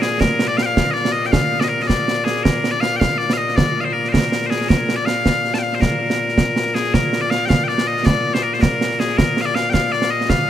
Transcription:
0.00 10.49 A#2 medium
0.00 0.20 G#4 loud
0.00 snare medium
0.11 snare soft
0.20 0.48 A#4 loud
0.20 concert bass drum medium
0.20 snare loud
0.39 snare medium
0.48 0.57 D5 loud
0.57 0.62 F5 loud
0.57 snare medium
0.62 0.75 F5 loud
0.62 0.66 G5 medium
0.75 0.91 F5 loud
0.75 concert bass drum medium
0.75 snare medium
0.91 1.12 D5 loud
0.91 0.94 D#5 medium
0.96 snare soft
1.05 snare medium
1.12 1.26 D#5 loud
1.24 1.32 G5 medium
1.24 snare soft
1.32 1.60 F5 loud
1.32 concert bass drum medium
1.32 snare loud
1.60 1.64 D5 loud
1.60 1.69 D#5 medium
1.60 snare medium
1.69 1.82 A#4 medium
1.80 1.87 D#5 medium
1.80 snare soft
1.87 2.25 D5 medium
1.87 concert bass drum medium
1.87 snare medium
2.08 snare medium
2.25 2.44 G#4 medium
2.25 snare medium
2.36 snare soft
2.44 2.71 A#4 medium
2.44 concert bass drum medium
2.44 snare loud
2.64 snare medium
2.71 2.81 D5 medium
2.81 2.96 F5 loud
2.81 snare medium
2.96 3.18 F5 loud
2.96 3.00 G5 loud
3.01 concert bass drum medium
3.01 snare loud
3.18 3.33 D5 medium
3.18 snare soft
3.30 3.37 F5 loud
3.30 snare medium
3.37 3.56 D#5 loud
3.49 snare soft
3.56 3.81 D5 medium
3.56 concert bass drum medium
3.56 snare loud
3.81 3.88 C5 medium
3.81 3.85 F5 medium
3.88 3.93 C5 medium
3.93 4.09 A#4 medium
4.05 snare soft
4.09 4.47 A#4 medium
4.09 4.13 C5 medium
4.14 concert bass drum medium
4.14 snare medium
4.32 snare medium
4.42 snare soft
4.47 4.69 G#4 medium
4.47 4.50 C5 medium
4.51 snare medium
4.61 snare soft
4.69 4.96 A#4 medium
4.69 concert bass drum medium
4.69 snare loud
4.89 snare medium
4.96 5.06 D5 medium
5.06 5.54 F5 loud
5.06 snare medium
5.26 concert bass drum soft
5.26 snare medium
5.45 snare soft
5.54 5.58 A5 medium
5.54 snare medium
5.58 5.63 G5 medium
5.63 5.75 F5 medium
5.73 5.81 C5 medium
5.73 snare soft
5.81 6.74 A#4 medium
5.81 concert bass drum medium
5.81 snare medium
6.10 snare medium
6.29 snare soft
6.38 concert bass drum soft
6.38 snare medium
6.56 snare medium
6.66 snare soft
6.74 6.94 G#4 loud
6.74 snare medium
6.85 snare soft
6.94 7.21 A#4 loud
6.94 concert bass drum medium
6.94 snare medium
7.13 snare medium
7.21 7.30 D5 loud
7.30 7.45 F5 loud
7.30 snare medium
7.45 7.64 F5 loud
7.45 7.49 G5 loud
7.50 concert bass drum soft
7.50 snare medium
7.64 7.68 G5 medium
7.68 7.88 D5 medium
7.68 snare soft
7.78 snare medium
7.88 8.06 D#5 loud
7.97 snare soft
8.06 8.34 D5 loud
8.06 concert bass drum medium
8.06 snare loud
8.34 8.43 C5 loud
8.34 snare medium
8.43 8.54 A#4 medium
8.53 8.61 C5 medium
8.53 snare soft
8.61 8.99 A#4 medium
8.61 concert bass drum medium
8.61 snare medium
8.81 snare medium
8.91 snare soft
8.99 9.17 G#4 medium
8.99 snare medium
9.09 snare soft
9.17 9.41 A#4 loud
9.17 concert bass drum medium
9.17 snare loud
9.37 snare medium
9.41 9.45 F5 loud
9.45 9.55 D5 loud
9.55 9.70 F5 loud
9.55 snare medium
9.70 9.92 F5 loud
9.70 9.73 G5 loud
9.74 concert bass drum soft
9.74 snare medium
9.92 10.11 D5 loud
9.92 snare soft
10.02 snare medium
10.11 10.30 D#5 medium
10.21 snare soft
10.30 10.49 F5 loud
10.30 concert bass drum medium
10.30 snare medium

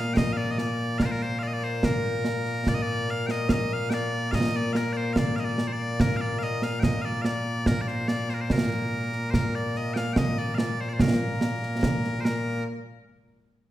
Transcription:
0.00 12.64 A#2 medium
0.00 12.64 A#3 medium
0.00 0.14 F5 loud
0.14 0.33 D#5 loud
0.14 0.17 G5 loud
0.14 concert bass drum medium
0.14 snare medium
0.33 0.37 F5 medium
0.37 0.51 D5 medium
0.51 0.59 D#5 medium
0.58 0.98 D5 medium
0.58 snare medium
0.98 1.05 A#4 loud
0.98 1.02 F5 loud
0.98 concert bass drum soft
0.98 snare medium
1.05 1.11 C5 medium
1.11 1.22 A#4 loud
1.21 1.39 C5 loud
1.21 snare soft
1.39 1.43 F5 medium
1.43 1.48 D5 medium
1.48 1.53 D#5 medium
1.53 1.64 D5 medium
1.63 1.85 C5 loud
1.63 snare soft
1.83 2.68 A#4 medium
1.83 concert bass drum medium
1.83 snare medium
2.25 snare medium
2.45 snare soft
2.67 2.75 D5 loud
2.67 concert bass drum soft
2.67 snare medium
2.75 2.82 D#5 medium
2.82 3.10 D5 loud
3.08 3.27 F5 medium
3.08 snare soft
3.27 3.31 G5 medium
3.27 snare medium
3.31 3.49 D#5 medium
3.49 3.73 D#5 medium
3.49 3.53 F5 medium
3.49 concert bass drum medium
3.49 snare medium
3.73 3.90 F5 loud
3.90 4.31 D5 loud
3.90 3.94 G5 loud
3.90 snare medium
4.31 4.56 D#5 loud
4.31 4.35 F5 loud
4.31 concert bass drum soft
4.31 snare medium
4.54 4.73 D5 loud
4.54 snare soft
4.73 4.93 A#4 medium
4.73 4.76 F5 medium
4.73 snare medium
4.93 4.97 D5 medium
4.97 5.13 C5 medium
5.13 5.18 F5 medium
5.13 concert bass drum medium
5.13 snare medium
5.18 5.36 D5 medium
5.36 5.45 D#5 medium
5.36 5.40 F5 medium
5.36 snare soft
5.45 5.67 D5 loud
5.58 snare medium
5.67 5.73 C5 medium
5.73 6.01 D5 medium
6.00 6.17 A#4 loud
6.00 concert bass drum medium
6.00 snare medium
6.17 6.21 F5 medium
6.21 6.39 D5 medium
6.39 6.43 F5 loud
6.39 snare soft
6.43 6.63 D#5 loud
6.62 6.80 F5 medium
6.62 snare medium
6.80 7.02 D#5 medium
6.80 6.84 G5 medium
6.80 concert bass drum medium
6.80 snare medium
7.02 7.22 D5 medium
7.02 7.05 F5 medium
7.22 7.67 D5 medium
7.22 7.25 F5 medium
7.22 snare medium
7.66 7.81 A#4 loud
7.66 concert bass drum medium
7.66 snare medium
7.81 7.88 D5 medium
7.88 8.08 C5 medium
7.88 snare soft
8.08 8.30 D5 medium
8.08 snare medium
8.29 8.34 C5 medium
8.29 snare soft
8.34 8.41 A#4 medium
8.41 8.52 C5 medium
8.50 9.30 A#4 medium
8.50 concert bass drum medium
8.50 snare medium
8.71 snare soft
9.13 snare soft
9.30 9.55 A#4 medium
9.30 9.34 C5 medium
9.30 concert bass drum medium
9.30 snare medium
9.55 9.77 D5 medium
9.75 9.94 D#5 medium
9.75 snare soft
9.94 10.13 F5 medium
9.94 9.97 G5 medium
9.94 snare medium
10.13 10.18 G5 loud
10.13 concert bass drum medium
10.13 snare loud
10.18 10.38 D#5 loud
10.38 10.55 D5 medium
10.55 10.81 D5 medium
10.55 10.58 F5 medium
10.55 snare medium
10.81 10.89 C5 medium
10.89 10.93 D5 medium
10.93 11.01 C5 medium
10.99 12.21 A#4 medium
10.99 concert bass drum medium
10.99 snare loud
11.41 snare medium
11.63 snare soft
11.83 concert bass drum medium
11.83 snare loud
12.04 snare soft
12.21 12.25 C5 medium
12.25 12.64 A#4 medium
12.25 snare medium

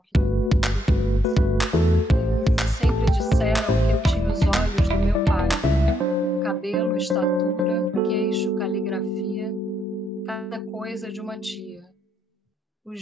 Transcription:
0.15 0.40 G1 loud
0.15 0.69 A3 medium
0.15 0.69 F#4 medium
0.15 0.69 B4 medium
0.15 kick loud
0.51 0.77 G1 medium
0.51 kick medium
0.64 clap loud
0.88 1.22 G1 medium
0.88 1.15 A3 medium
0.88 1.15 F#4 medium
0.88 1.15 B4 medium
0.88 kick loud
1.24 1.34 A3 medium
1.24 1.34 F#4 medium
1.24 1.34 B4 medium
1.37 1.62 G1 loud
1.37 1.64 A3 medium
1.37 1.64 F#4 medium
1.37 1.64 B4 medium
1.37 kick medium
1.61 clap loud
1.73 1.98 E2 medium
1.73 2.01 A3 medium
1.73 2.01 F#4 medium
1.73 2.01 A4 medium
2.10 2.35 A1 loud
2.10 2.64 A3 medium
2.10 2.64 G4 medium
2.10 2.65 C5 medium
2.10 kick loud
2.47 2.72 A1 medium
2.47 kick medium
2.59 clap loud
2.83 3.17 A1 medium
2.83 3.10 A3 medium
2.83 3.10 G4 medium
2.83 3.10 A4 medium
2.83 3.06 A5 medium
2.83 kick loud
3.07 3.53 G5 medium
3.07 kick medium
3.19 3.29 A3 medium
3.19 3.29 G4 medium
3.19 3.29 B4 medium
3.32 3.57 A1 loud
3.32 3.59 A3 medium
3.32 3.59 G4 medium
3.32 kick loud
3.56 4.02 E5 medium
3.56 clap loud
3.68 3.94 A1 medium
3.68 3.96 A3 medium
3.68 3.96 G4 medium
3.68 3.96 C5 medium
4.05 4.30 E1 loud
4.05 4.59 G3 medium
4.05 4.60 E4 medium
4.05 4.14 E4 medium
4.05 4.60 D5 medium
4.05 kick loud
4.30 muted clean electric guitar stroke soft
4.42 4.67 E1 medium
4.42 4.50 D4 medium
4.42 kick medium
4.54 4.62 B3 medium
4.54 clap loud
4.78 5.12 E1 medium
4.78 5.05 G3 medium
4.78 5.06 E4 medium
4.78 5.06 D5 medium
4.78 muted clean electric guitar stroke soft
4.78 kick medium
4.90 4.99 E4 medium
5.03 muted clean electric guitar stroke soft
5.15 5.24 G3 medium
5.15 5.24 E4 medium
5.15 5.24 D5 medium
5.27 5.52 E1 loud
5.27 5.54 G3 medium
5.27 5.36 D4 medium
5.27 5.54 E4 medium
5.27 5.54 D5 medium
5.27 kick medium
5.39 5.48 B3 medium
5.51 5.60 D4 medium
5.51 clap loud
5.63 5.89 C#2 medium
5.63 5.91 G3 medium
5.63 5.91 E4 medium
5.63 5.91 E5 medium
5.76 muted clean electric guitar stroke soft
5.88 5.96 B3 medium
6.00 6.55 F#3 medium
6.00 6.55 D4 medium
6.00 6.55 C5 medium
6.73 7.01 F#3 medium
6.73 7.01 D4 medium
6.73 7.01 C5 medium
7.10 7.19 F#3 medium
7.10 7.19 D4 medium
7.10 7.19 C5 medium
7.22 7.49 F#3 medium
7.22 7.49 D4 medium
7.22 7.50 C5 medium
7.59 7.86 F#3 medium
7.59 7.86 D4 medium
7.59 7.86 C5 medium
7.93 11.69 G3 medium
7.93 11.70 B3 medium
7.93 11.72 F#4 medium
7.93 11.73 A4 medium

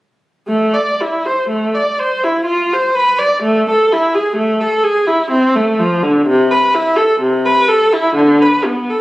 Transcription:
0.47 0.74 A3 medium
0.74 1.00 D5 medium
1.01 1.25 E4 soft
1.25 1.50 C5 soft
1.49 1.73 A3 medium
1.75 1.99 D5 medium
1.99 2.23 C5 medium
2.24 2.47 E4 medium
2.45 2.70 F4 medium
2.73 2.96 C5 medium
2.95 3.19 B4 medium
3.18 3.43 D5 medium
3.43 3.66 A3 medium
3.70 3.92 A4 medium
3.92 4.15 E4 medium
4.15 4.38 G#4 medium
4.36 4.60 A3 medium
4.61 4.85 A4 medium
4.84 5.08 G#4 medium
5.07 5.31 E4 medium
5.31 5.54 C4 medium
5.56 5.79 A3 medium
5.79 6.03 F3 medium
6.02 6.27 D3 medium
6.27 6.50 C3 loud
6.51 6.75 B4 medium
6.74 6.98 E4 medium
6.96 7.21 A4 medium
7.20 7.44 C3 medium
7.45 7.69 B4 medium
7.68 7.93 A4 medium
7.93 8.17 E4 medium
8.16 8.40 D3 medium
8.42 8.66 B4 medium
8.65 8.90 B3 medium
8.90 9.00 A4 medium

